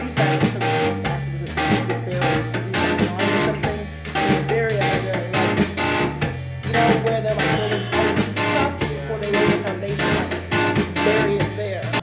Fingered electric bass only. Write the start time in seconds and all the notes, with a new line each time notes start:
Already playing: D#2
0.17 C#3
0.41 A#2
0.82 G2
1.05 C#2
1.46 D#2
1.70 A#2
2.11 C2
2.34 A#1
2.76 F2
2.99 G#2
3.40 D2
3.64 D#2
4.28 C#2
4.70 C2
4.93 A#1
5.34 G#2
5.58 F2
5.99 D2
6.22 F1
6.64 F1
6.87 C2
7.28 D2
7.52 A#1
7.93 F2
8.17 G#2
8.58 F2
8.82 D2
9.47 G#1
9.87 D2
10.11 F2
10.53 G#2
10.76 F2
11.18 D2
11.41 G#1
11.82 A#1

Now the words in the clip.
use acid so the acid doesn't eat through the barrel, but use like lime or something, and then bury it under like, you know, where they're like building houses and stuff just Yeah. before they lay the foundation, like bury it there.